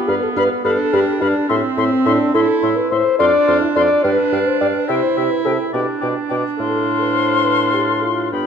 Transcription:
0.00 0.64 B3 medium
0.00 0.10 G4 loud
0.08 0.21 G2 medium
0.08 0.23 B4 loud
0.08 0.21 F5 medium
0.08 0.15 B5 medium
0.23 0.29 A4 loud
0.36 0.49 G2 medium
0.36 0.49 B4 loud
0.36 0.49 F5 medium
0.36 0.43 B5 medium
0.65 0.78 G2 medium
0.65 1.51 D4 medium
0.65 0.95 A4 loud
0.65 0.78 F5 medium
0.65 0.71 B5 medium
0.93 1.06 G2 medium
0.93 1.23 G4 loud
0.93 1.06 F5 medium
0.93 1.00 B5 medium
1.21 1.34 G2 medium
1.21 1.49 D4 loud
1.21 1.34 F5 medium
1.21 1.28 B5 medium
1.49 1.62 A2 medium
1.49 2.34 C4 loud
1.49 1.62 E4 loud
1.49 1.62 E5 medium
1.49 1.56 C6 medium
1.77 1.90 A2 medium
1.77 2.08 C4 medium
1.77 1.90 E5 medium
1.77 1.84 C6 medium
2.05 2.18 A2 medium
2.05 2.33 D4 loud
2.05 2.18 E5 medium
2.05 2.12 C6 medium
2.34 2.47 A2 medium
2.34 2.91 E4 loud
2.34 2.79 A4 loud
2.34 2.47 E5 medium
2.34 2.41 C6 medium
2.63 2.75 A2 medium
2.63 2.76 E5 medium
2.63 2.69 C6 medium
2.77 2.92 B4 loud
2.91 3.04 A2 medium
2.91 3.19 C5 loud
2.91 3.04 E5 medium
2.91 2.97 C6 medium
3.19 3.32 F2 medium
3.19 4.00 D4 loud
3.19 3.61 D5 loud
3.19 3.32 F5 medium
3.19 3.26 C6 medium
3.48 3.61 F2 medium
3.48 3.60 F5 medium
3.48 3.54 C6 medium
3.62 3.68 E4 loud
3.76 3.89 F2 medium
3.76 4.05 D5 loud
3.76 3.89 F5 medium
3.76 3.82 C6 medium
4.04 4.17 G2 medium
4.04 4.90 D4 loud
4.04 4.49 B4 loud
4.04 4.17 F5 medium
4.04 4.11 G5 medium
4.32 4.45 G2 medium
4.32 4.45 F5 medium
4.32 4.39 G5 medium
4.47 4.60 C5 loud
4.60 4.74 G2 medium
4.60 4.67 D5 loud
4.60 4.73 F5 medium
4.60 4.67 G5 medium
4.74 4.88 B4 loud
4.88 5.02 C3 medium
4.88 5.73 E4 loud
4.88 5.32 C5 loud
4.88 5.01 E5 medium
4.88 4.95 G5 medium
5.16 5.30 C3 medium
5.16 5.29 E5 medium
5.16 5.23 G5 medium
5.31 5.44 B4 loud
5.45 5.58 C3 medium
5.45 5.58 A4 loud
5.45 5.57 E5 medium
5.45 5.52 G5 medium
5.73 5.87 B2 medium
5.73 8.28 D4 medium
5.73 6.01 G4 medium
5.73 5.86 D5 medium
5.73 5.80 G5 medium
6.01 6.15 B2 medium
6.01 6.14 D5 medium
6.01 6.08 G5 medium
6.29 6.44 B2 medium
6.29 6.43 D5 medium
6.29 6.36 G5 medium
6.58 8.29 A2 medium
6.58 6.98 A4 loud
6.58 8.29 F5 medium
6.58 8.28 C6 medium
7.02 7.17 B4 medium
7.15 7.46 C5 loud
7.45 7.73 B4 loud
7.74 7.80 G4 medium
7.88 8.04 A4 medium
8.03 8.31 F4 medium
8.32 8.46 G2 medium
8.32 8.46 B3 medium
8.32 8.46 D4 medium
8.32 8.46 G5 medium
8.32 8.46 B5 medium

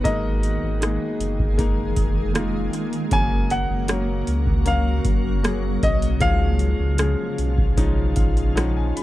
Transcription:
0.00 3.07 D#3 medium
0.00 0.78 G#3 medium
0.00 3.08 G#3 medium
0.00 6.16 A#3 medium
0.00 0.78 A#3 medium
0.00 0.78 A#4 medium
0.04 0.59 G#1 medium
0.04 0.78 D#4 medium
0.04 3.09 G#4 medium
0.04 1.54 D#5 medium
0.04 kick medium
0.04 closed hi-hat medium
0.43 closed hi-hat soft
0.62 0.98 G#1 medium
0.81 1.54 G#3 medium
0.81 1.54 A#3 medium
0.81 1.54 D#4 medium
0.81 1.55 G#4 medium
0.81 cross-stick medium
0.81 closed hi-hat medium
1.19 1.93 F#1 medium
1.19 closed hi-hat soft
1.40 kick medium
1.58 2.31 G#3 medium
1.58 2.31 A#3 medium
1.58 2.31 D#4 medium
1.58 2.31 A#4 medium
1.58 kick medium
1.58 closed hi-hat medium
1.96 2.70 F1 medium
1.96 kick medium
1.96 closed hi-hat medium
2.34 3.07 G#3 medium
2.34 3.08 A#3 medium
2.34 3.08 D#4 medium
2.34 3.08 F4 medium
2.34 cross-stick loud
2.34 closed hi-hat medium
2.73 cross-stick soft
2.73 closed hi-hat medium
2.93 closed hi-hat soft
3.10 3.66 F#1 loud
3.10 9.03 C#3 medium
3.10 4.24 C#3 soft
3.10 6.17 F#3 medium
3.10 3.85 F#3 medium
3.10 3.85 A#3 medium
3.10 3.85 C#4 medium
3.10 6.17 F#4 medium
3.10 3.85 A#4 medium
3.10 3.52 G#5 loud
3.10 kick medium
3.10 closed hi-hat medium
3.50 4.70 F#5 medium
3.50 closed hi-hat medium
3.70 4.23 F#1 medium
3.88 4.62 F#3 medium
3.88 4.62 A#3 medium
3.88 4.62 C#4 medium
3.88 4.62 A#4 medium
3.88 cross-stick medium
3.88 closed hi-hat medium
4.27 5.01 C#2 medium
4.27 closed hi-hat medium
4.47 kick medium
4.65 5.39 F#3 medium
4.65 5.39 A#3 medium
4.65 5.39 C#4 medium
4.65 5.39 A#4 medium
4.65 5.40 F5 medium
4.65 closed hi-hat medium
5.05 5.78 F#1 medium
5.05 kick medium
5.05 closed hi-hat medium
5.43 6.17 F#3 medium
5.43 6.17 A#3 soft
5.43 6.17 C#4 medium
5.43 6.17 G#4 medium
5.43 cross-stick loud
5.43 closed hi-hat medium
5.82 6.22 B1 medium
5.82 6.19 D#5 medium
5.82 kick medium
5.82 cross-stick soft
5.82 closed hi-hat medium
6.02 closed hi-hat soft
6.19 6.75 C#2 loud
6.19 7.34 G#2 medium
6.19 9.03 F3 medium
6.19 6.95 F3 medium
6.19 9.03 G#3 medium
6.19 6.94 G#3 medium
6.19 6.95 C#4 medium
6.19 9.03 F4 medium
6.19 6.95 G#4 medium
6.19 8.53 F5 loud
6.19 kick medium
6.19 closed hi-hat medium
6.59 closed hi-hat medium
6.79 7.16 C#2 medium
6.98 7.74 F3 medium
6.98 7.74 G#3 medium
6.98 7.74 C#4 medium
6.98 7.74 G#4 medium
6.98 cross-stick medium
6.98 closed hi-hat medium
7.38 8.13 B1 medium
7.38 closed hi-hat medium
7.58 kick medium
7.77 8.53 F3 medium
7.77 8.53 G#3 medium
7.77 8.53 C#4 medium
7.77 8.53 D#4 medium
7.77 kick medium
7.77 closed hi-hat medium
8.16 8.93 A#1 medium
8.16 8.54 F5 medium
8.16 kick medium
8.16 closed hi-hat medium
8.37 closed hi-hat soft
8.55 9.03 F3 medium
8.55 9.03 G#3 medium
8.55 9.03 C#4 medium
8.55 9.03 D#4 medium
8.55 8.75 F#5 medium
8.55 cross-stick loud
8.55 closed hi-hat medium
8.76 8.95 G#5 medium
8.96 9.03 B5 medium
8.96 closed hi-hat medium

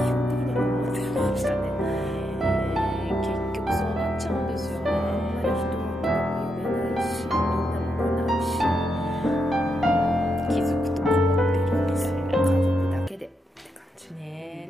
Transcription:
0.00 1.21 B1 soft
0.00 1.21 B2 soft
0.00 0.58 G3 soft
0.00 0.58 D4 soft
0.00 0.59 G4 soft
0.00 0.56 D5 medium
0.00 1.22 E5 medium
0.00 1.22 G5 soft
0.55 1.15 G3 soft
0.55 1.15 D4 soft
0.55 1.15 G4 soft
0.55 1.18 B4 medium
1.16 2.38 C1 soft
1.16 2.38 C2 soft
1.16 1.47 C5 medium
1.44 2.40 D5 soft
1.79 2.38 G3 soft
1.79 2.39 E4 soft
1.79 2.39 G4 soft
2.41 3.66 C1 soft
2.41 3.66 C2 soft
2.41 2.76 E5 medium
2.76 3.69 A5 medium
3.10 3.66 G3 soft
3.10 3.66 E4 soft
3.10 3.66 G4 soft
3.67 4.82 E1 soft
3.67 4.82 E2 soft
3.67 3.98 G5 medium
3.96 4.84 E5 medium
4.29 4.83 G3 soft
4.29 4.83 C4 soft
4.29 4.83 G4 soft
4.85 6.02 E1 soft
4.85 6.03 E2 soft
4.85 5.46 D5 medium
5.44 6.02 G3 soft
5.44 6.02 C4 soft
5.44 6.02 G4 soft
5.44 6.04 C5 medium
6.03 7.30 E1 soft
6.03 7.32 E2 soft
6.03 6.98 E5 medium
6.64 7.30 A#3 soft
6.64 7.31 C4 soft
6.64 7.31 G4 soft
6.96 7.34 G5 medium
7.31 8.58 E1 soft
7.31 8.58 E2 soft
7.31 8.29 C6 medium
7.98 8.58 A#3 soft
7.98 8.58 C4 soft
7.98 8.58 G4 soft
8.28 8.61 A#5 medium
8.60 9.81 F1 soft
8.60 9.81 F2 soft
8.60 9.53 A5 medium
9.24 9.80 A3 soft
9.24 9.80 C4 soft
9.24 9.80 D4 soft
9.52 9.83 G5 medium
9.83 11.05 F1 soft
9.83 11.05 F2 soft
9.83 10.76 F5 medium
10.47 11.05 A3 soft
10.47 11.05 C4 soft
10.47 11.05 D4 soft
11.02 12.31 F#1 soft
11.02 12.30 F#2 soft
11.02 11.39 A4 medium
11.38 12.36 B4 medium
11.71 12.33 A3 soft
11.71 12.33 C4 soft
11.71 12.33 D4 soft
12.33 13.07 F#1 soft
12.33 13.07 F#2 soft
12.33 13.07 C5 medium

